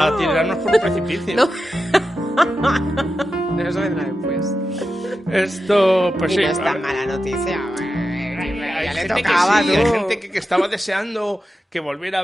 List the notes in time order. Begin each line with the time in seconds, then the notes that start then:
Already playing: C2 C5
0.24 C#5
0.39 A#3 C4 C#4 E4 E5
0.68 F5
0.84 F2 F3 D#5
1.28 G#3 D#4 F4
1.72 A#1
2.16 G#3 A#3 C4 D4
2.44 A#3
2.57 D#2 G3 D4
2.87 D#4
3.00 F3 G3 D4 D#4
3.05 D#4
3.32 F4
3.48 A#1 D3
3.77 D#4
3.92 F3 G3 D4 D#4
4.24 A#3 C#4
4.37 G2
4.81 G3 A#3 F4
5.26 F#2
5.71 G#3 A#3 E4 F#4
6.00 C4
6.14 F2 F3 G#3 D#4
6.43 F4
6.60 G#3 D#4 F4 G4
6.88 G4
7.05 C2
7.33 F4
7.48 G#3 D#4 F4 G4
7.76 G#3 D4
7.94 A#1
8.37 G#3 A#3 D4
8.82 F1
9.26 G#3 A#3 D4
9.54 G3 D4
9.72 D#2 G3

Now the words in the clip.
a tirarnos por un precipicio. No. No, eso vendrá después. Esto, pues y sí. no es tan mala noticia. ya le gente que tocaba, sí, hay gente que, que estaba deseando que volviera a